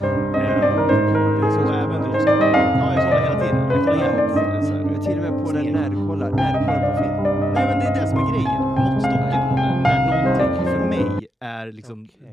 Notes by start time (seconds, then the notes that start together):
Already playing: C2 G2 G3 C4 D5 D#5 G5
0.03 C5
0.16 G2
0.34 C4 D#5
0.48 C5
0.55 G2
0.62 D5
0.74 D#3 A#4
0.89 G#2 C5
1.08 D#3
1.15 A#4
1.26 D#4
1.42 D#3 G#4
1.62 C4
1.81 D#3
2.00 D#4
2.14 C5
2.19 D#3
2.27 D5
2.38 G3 D#5
2.54 F2 F5
2.75 C3
2.94 C4 D#5
3.11 C3 D5
3.33 G#3
3.41 C5
3.52 C3
3.70 F#2 B4
3.87 D5
3.91 D#3
4.01 C5
4.13 A3 C4
4.18 D5
4.34 G2 D#5
4.61 D3
4.84 D4
5.06 D3 D5
5.28 C4
5.52 D3
5.74 G2
5.96 G3
6.19 G3 B3
6.32 C2
6.38 G5
6.54 D#5
6.60 G2
6.68 F5
6.79 C4 D5
6.97 G2 D#5
7.18 G3
7.25 D5
7.37 G2
7.42 D#5
7.56 C4 F5
7.78 G2
7.86 D#5
7.98 D#3
8.12 C2
8.16 C6
8.37 C3
8.46 G#5
8.58 C4
8.76 C3 G5
8.96 G#3
9.04 F5
9.15 C3
9.32 C4 G#5
9.51 C3
9.57 G5
9.69 F3
9.85 C2 F5
10.05 D#3
10.12 D#5
10.22 G3 C4 C5
10.40 F2 D5
10.58 F3
10.66 C5
10.79 G#3 C4
10.97 G2 B4